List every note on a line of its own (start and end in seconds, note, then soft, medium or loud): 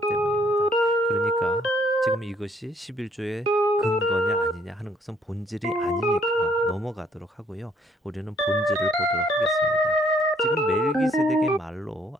0.03 0.68 G#4 medium
0.72 1.59 A#4 medium
1.65 2.15 C5 medium
3.46 3.81 G#4 medium
3.83 3.98 A4 medium
4.01 4.51 A#4 medium
5.64 6.00 F4 medium
6.03 6.18 G#4 medium
6.23 6.71 A#4 medium
8.39 8.74 D5 medium
8.76 8.91 D#5 medium
8.93 9.28 F5 loud
9.30 9.45 D5 medium
9.46 10.34 D#5 loud
10.39 10.55 A#4 medium
10.57 10.92 A4 medium
10.95 11.10 C4 medium
11.13 11.48 D#4 medium
11.48 11.58 G4 medium